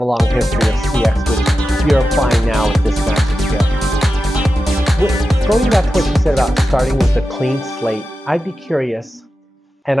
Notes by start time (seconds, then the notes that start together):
0.20 G3 C4 D4, kick, closed hi-hat
0.30 G1 D4
0.34 G4 G5
0.41 G1 G3, open hi-hat
0.52 G1 G#3, closed hi-hat
0.61 G3 D6, kick, clap, closed hi-hat
0.73 G1 D4, closed hi-hat
0.84 G1 G3, open hi-hat
0.94 G1 C4 G#4, closed hi-hat
1.05 G3, kick, closed hi-hat
1.15 C2 G3, closed hi-hat
1.26 C2 G3 D4, open hi-hat
1.37 C2 G#4, closed hi-hat
1.47 G3, kick, clap, closed hi-hat
1.58 B1 B3 D4
1.69 B1 G3, open hi-hat
1.79 B1 G#3, closed hi-hat
1.90 G3 C4, kick, closed hi-hat
2.01 G1 D4, closed hi-hat
2.11 G1 G3, open hi-hat
2.22 G#1 G#4, closed hi-hat
2.32 G3, kick, clap, closed hi-hat
2.43 G1 G3, closed hi-hat
2.54 G1 G3 D4, open hi-hat
2.64 G1 G#4, closed hi-hat
2.75 G3, kick, closed hi-hat
2.86 G#1 D4, closed hi-hat
2.96 G#1 G3, open hi-hat
3.07 G#1 G#3, closed hi-hat
3.18 G3, kick, clap, closed hi-hat
3.28 G1 D4, clap
3.39 G1 G3, open hi-hat
3.49 G1 G#4, closed hi-hat
3.60 G3 C4, kick, closed hi-hat
3.71 G1 G3
3.81 G1 G3, open hi-hat
3.92 G1 G#4, closed hi-hat
4.03 G3, kick, clap, closed hi-hat
4.13 G1 D4, closed hi-hat
4.24 G1 G3, open hi-hat
4.35 G1 G#3 C4, closed hi-hat
4.45 G3, kick, closed hi-hat
4.56 C2 D4, closed hi-hat
4.67 C2 G3 D4, open hi-hat
4.77 C2 G#4, closed hi-hat
4.88 G3, kick, clap, closed hi-hat
4.98 B1 G3 B3
5.09 B1 G3, open hi-hat
5.20 B1 G#4, closed hi-hat
5.30 G3 C4, kick, closed hi-hat
5.41 G1 D4, closed hi-hat
5.52 G1 G3, open hi-hat
5.62 G#1 G#3, closed hi-hat
5.73 G3, kick, clap, closed hi-hat
5.83 G1 D4, closed hi-hat
5.94 G1 G3 D4, open hi-hat
6.05 G1 G#4, closed hi-hat
6.15 G3, kick, closed hi-hat
6.26 G1 G3, closed hi-hat
6.37 G#1 G3, open hi-hat
6.47 G1 B3, closed hi-hat
6.58 G3, kick, clap, closed hi-hat
6.69 G1 G3, clap
6.79 G1 G3, open hi-hat
6.90 G1 G3, closed hi-hat
7.01 G1 G3 D4, kick, snare
7.07 G4
7.13 G5
7.20 D6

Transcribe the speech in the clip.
a long history of CX, which you're applying now with this massive scale. What, going back to what you said about starting with a clean slate, I'd be curious, and